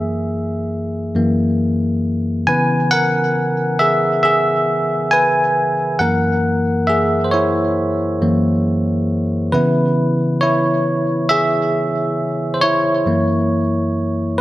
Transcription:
Already playing: F#2 E3 A#3 G#4 E5
1.15 F#2 E3 A#3
2.47 C#3 E3 B3 B4 G#5
2.91 A#4 F#5
3.79 G#4 E5
4.23 G#4 E5
5.11 B4 G#5
5.99 F#2 E3 A#3 A#4 F#5
6.87 G#4 E5
7.24 C5
7.31 E4 C#5
8.21 F#2 E3 A#3
9.52 C#3 E3 B3 E4 B4
10.41 E4 C#5
11.29 G#4 E5
12.54 C5
12.62 E4 C#5
13.06 F#2 E3 A#3

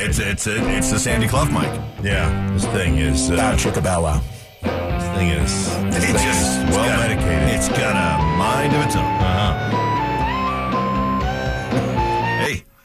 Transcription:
0.09 kick, open hi-hat
0.58 C2 C3 C4, snare, open hi-hat
0.95 muted overdriven electric guitar stroke, muted picked electric bass stroke
1.08 A1 A2 A3, kick, open hi-hat
1.20 D1 D2
1.35 D1 D2 D3, kick
1.58 D1 D2, snare, open hi-hat
1.98 D1 D2
2.10 G1 G2 G3, kick, open hi-hat
2.61 A#1 A#2 A#3, snare, open hi-hat
2.75 muted overdriven electric guitar stroke, muted picked electric bass stroke
2.86 C2 C3 C4, kick
3.12 open hi-hat
3.50 G1 G2 G3, kick
3.63 muted picked electric bass stroke, muted overdriven electric guitar stroke, snare, open hi-hat
4.15 kick, open hi-hat
4.63 F1 F2 F3, snare, open hi-hat
4.90 F2 F3 F4, kick
5.15 open hi-hat
5.40 G1 G2 G3, kick
5.63 F1 F2 F3, snare
5.78 G1 G2 G3
5.90 F1 F2 F3 G5, snare
6.04 snare
6.15 C2 C3 G3 C4 A5, kick, crash
6.41 C2 G5, ride
6.65 C2 C3 G3 C4, snare, ride
6.82 snare
6.90 C2 C3 G3 C4, kick, ride
7.16 C2 C3 G3 C4 E5, kick, ride
7.43 C2, kick, ride
7.68 C2 C3 G3 C4 G5, snare, ride
7.83 snare
7.92 C2 C3 G3 C4 A5, ride
8.16 D1 D2 A2 D3, kick
8.21 B5, ride
8.45 D1 A5, ride
8.67 D1 D2 A2 D3, ride
8.71 snare
8.93 D1 D2 A2 D3, kick, ride
9.18 D1 D2 A2 D3, kick, ride
9.23 F#5
9.45 D1, kick, ride
9.68 D1 D2 A2 D3, ride
9.72 B5, snare
9.93 B1 D2 A2 D3, ride
9.99 A5
10.17 C2 C3 G3 C4, kick, crash
10.24 C6
10.43 C2
10.47 D6, ride
10.68 C2 C3 G3 C4
10.72 C6, snare, ride
10.94 C2 C3 G3 C4, kick, ride
11.19 C2 C3 G3 C4 G5, kick, ride
11.46 C2, kick, ride
11.70 B1 C3 G3 C4, snare, ride
11.87 snare
11.95 A#1 A#2 F3 A#3 A5, kick, crash
12.21 A#1 A#2 F3 A#3 A#5

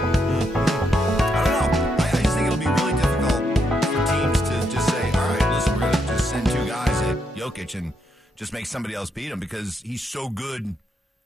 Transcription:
Already playing: F#3 A3 E4 G#4 A4 B4 G#5
0.03 F1 B3
0.14 F#1, kick, closed hi-hat
0.29 muted clean electric guitar stroke
0.40 A3, closed hi-hat
0.54 A1 B3 E4 G#4 A4 C#5
0.67 snare, clap, closed hi-hat
0.81 F#1 B3
0.93 F#2 E4 G#4 A4 C#5, muted clean electric guitar stroke, kick, open hi-hat
1.08 A3
1.19 A2 A3 C#4 E4 F#4 B4 C#5, muted clean electric guitar stroke, kick, closed hi-hat
1.34 A1 E4 F#4 B4 E5
1.45 A3 B3 C#4 E4 F#4 B4 E5, kick, closed hi-hat
1.60 C#2 B3
1.72 E2 B3 C#4 F#4, snare
1.98 A1, muted clean electric guitar stroke, snare
2.13 A#1 B3, snare
2.24 B1 A3 B3 D4 F#4 A4 C#5, kick, closed hi-hat
2.40 D4 F#4 A4, muted clean electric guitar stroke
2.51 A3, closed hi-hat
2.65 F#2 A3 B3 C#4 D4 E4 F#4 A4 B4
2.77 B3 D4 F#4, snare, clap, closed hi-hat
2.92 B1 B3 D4 F#4
3.03 C#2 C#3 G#3 E4 G#4 B4 C#5, muted clean electric guitar stroke, kick, closed hi-hat
3.18 G#3 C#4 E4 G#4
3.29 muted clean electric guitar stroke, kick, closed hi-hat
3.45 B3 C#4 E4
3.56 G#1 G#3 B3 D4 F#4, kick, closed hi-hat
3.70 B3 E4 G#4 B4 E5
3.82 C#4 E4 G#4, snare, clap, closed hi-hat
3.97 G#1 E4 G#4 B4 E5
4.08 F#1 F#3 A3 E4 G#4 A4 B4 G#5, muted clean electric guitar stroke, closed hi-hat
4.24 F1 B3
4.35 F#1, kick, closed hi-hat
4.50 muted clean electric guitar stroke
4.61 A3, closed hi-hat
4.76 A1 B3 E4 G#4 A4 B4
4.88 snare, clap, closed hi-hat
5.03 F#1 B3
5.14 F#2 E4 G#4 A4 B4, muted clean electric guitar stroke, kick, closed hi-hat
5.29 A3
5.40 A1 A3 C#4 E4 F#4 B4 C#5, muted clean electric guitar stroke, kick, closed hi-hat
5.67 B1 A3, kick, closed hi-hat
5.81 B3 E4 F#4 B4 E5
5.93 C#2 C#4, snare, clap, closed hi-hat
6.08 E4 F#4 B4 C#5
6.19 A#1, muted clean electric guitar stroke, kick, closed hi-hat
6.34 B3
6.45 B1 B2 D3 B3 D4 F#4 A4 C#5, kick, snare
6.87 B1 D3 B3 D4 F#4 A4 C#5, kick, crash

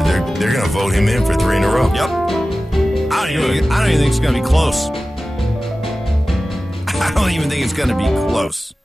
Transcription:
Already playing: D4
0.04 E2 E3 C4 D4 G#4, kick, snare
0.10 C4
0.26 C4 D4 G#4
0.35 high tom
0.49 G#4, mid tom
0.64 mid tom
0.79 floor tom
0.93 A1 A2 G3 C4 E4, kick, snare
1.16 A1 E4, snare
1.38 A4, cross-stick, snare
1.59 G3 C4 E4, kick, snare
1.82 E2 E3, kick, snare
1.88 G4
2.05 F4, snare
2.28 G3 C4 E4, cross-stick, snare
2.32 E4
2.50 A1, kick, snare
2.72 D#2 D#3 A3 C#4 G4, kick, cross-stick, snare
2.93 D#2 C5, snare
3.17 snare
3.39 A3 C#4 G4, kick, cross-stick, snare
3.61 A#1 A#2, kick, snare
3.83 A3 C#4 G4, snare
4.05 cross-stick, snare
4.27 D#2, kick, snare
4.31 C4
4.49 D2 D3 A3 C4 F4, kick, snare
4.56 D4
4.72 D2, snare
4.94 cross-stick, snare
5.16 A3 C4 F4, kick, snare
5.38 A1 A2 B4, kick, snare
5.56 D5
5.61 snare
5.71 E5
5.83 A3 C4 F4, cross-stick, snare
6.05 D2, kick, snare
6.27 F#2 E3 A3 C4, kick, cross-stick, snare
6.50 F#2, snare
6.72 snare
6.93 D#3 A3 D4, kick, cross-stick, snare
7.16 F2, kick, snare
7.37 D#3 A3 D4, snare
7.61 cross-stick, snare
7.83 F2, kick, snare
7.88 C4
8.04 E2 E3 B3 D4 G4 E5, kick, snare
8.10 D4
8.27 E2, snare

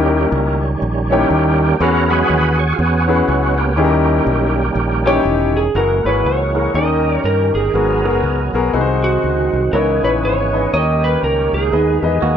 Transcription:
Already playing: D#2 D#3 G3 A#3 C#4 D#4 E4 G4 A#4
0.32 C#2
0.82 A#1
1.11 A#3 C#4 D#4 E4 G4 C#5
1.30 D#2
1.80 E2 E3 C#4 E4 F#4 G#4 A#4 B4
2.09 F#3 G#3 C#4 F#4 G#4 B4
2.30 D#2
2.59 C#5
2.73 F4
2.79 E2 B3 C#4 F#4
3.08 C#4 E4 F#4 G#4 B4
3.28 C#2 F#3 G#3 C#4
3.58 A#3 C#4 G4
3.77 D#2 D#3 G3 C#4 D#4 E4 G4 G#4
3.84 A#4
4.27 B1
4.75 A#1
5.05 E3 G3 C#4 D#4 E4 G4 C#5
5.25 E1
5.57 G#4
5.75 F#1 E3 G#3 A#3 E4 F#4 G#4 A#4
6.05 G#1 E4 F#4 G#4 B4 C#5
6.25 C#2 C#5
6.54 E4 F#4 G#4 A#4
6.74 D#2 D#3 G3 C#4 D#4 G4 G#4 A#4 D#5
6.82 A#4
7.24 G2 A#4
7.54 G1 G#4
7.74 G#1 G#2 F#3 G#3 B3 F#4 G#4 A#4
8.04 F#1 B3 F#4 G#4 A#4
8.23 C#2
8.54 B1 B3 F#4 G#4 A#4
8.73 C2 C3 D#3 F#3 G#3 C4 D#4 F#4 G#4 B4 D#5
8.81 C5
9.04 F#4
9.24 C#2
9.53 C2
9.73 C#2 C#3 E3 B3 C#4 D#4 E4 G#4 A#4 B4 C#5
10.03 A#1 D#4 E4 B4 C#5
10.23 G#1 C#5
10.53 D#4 E4 B4 D#5
10.72 D#2 D#3 G3 A#3 D#4 E4 G4 A#4 C#5 D#5
10.79 G4
11.04 B4
11.23 C#2 A#4
11.53 C#2 G#4
11.72 D#2 D#3 G#3 B3 D#4 G#4 B4 D#5
11.99 E2 D#4 G4 G#4
12.03 B4 D#5
12.22 D#2 A#3 F#4

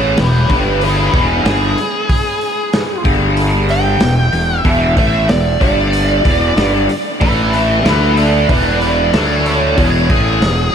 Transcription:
Already playing: A1 A2 E3 A3 G#4 C#5
0.17 E1 E2 B2 G4 B4, snare, open hi-hat
0.49 G1 G2 D3 G3 G4 B4, kick, open hi-hat
0.81 E4 G#4, open hi-hat
1.13 E1 E2 B2 E3 E4 G#4, kick, open hi-hat
1.44 G1 G2 D3 G3 G#4, snare, open hi-hat
1.78 open hi-hat
2.09 kick, open hi-hat
2.41 open hi-hat
2.73 snare, open hi-hat
3.04 G1 G2 D3 G3, kick, open hi-hat
3.37 open hi-hat
3.69 G5, open hi-hat
4.00 E1 E2 B2, snare, open hi-hat
4.33 E1 E2 B2, open hi-hat
4.59 E5
4.65 E1 E2 B2 E3, kick, open hi-hat
4.96 A1 A2 E3 A3 E5, kick, open hi-hat
5.29 E1 E2 B2 D5, snare, open hi-hat
5.60 G1 G2 D3 G3 D5, kick, open hi-hat
5.93 open hi-hat
6.24 E1 E2 B2 E3, kick, open hi-hat
6.57 G1 G2 D3 G3, snare, open hi-hat
6.89 open hi-hat
7.21 A1 A2 E3 A3 B4 E5, kick, open hi-hat
7.53 B4 E5, open hi-hat
7.84 D2 D3 A3 D4 B4 E5, snare, open hi-hat
8.17 A4 D5, open hi-hat
8.49 E1 E2 B2 E3 B4 D5, kick, open hi-hat
8.81 B4 D5, open hi-hat
9.13 D2 D3 A3 D4 A4 C#5, snare, open hi-hat
9.46 A4 C#5, open hi-hat
9.78 E1 E2 B2 E3 G#4 C#5, kick, open hi-hat
10.10 A1 A2 E3 A3 G#4, kick, open hi-hat
10.41 E1 E2 B2, snare, open hi-hat

